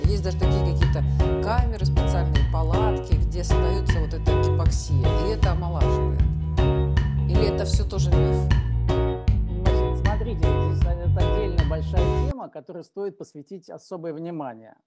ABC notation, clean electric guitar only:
X:1
M:4/4
L:1/16
Q:"Swing 16ths" 1/4=78
K:Ebm
V:1 name="Clean electric guitar"
z2 [DGB] z3 [DGB] z3 [DGB] z3 [DGB] z | z2 [EGc] z3 [EGc] z3 [EGc] z3 [EGc] z | z2 [DGB] z3 [DGB] z3 [DGB] z3 [DGB] z | z2 [EGc] z3 [EGc] z3 [EGc] z3 [EGc] z |]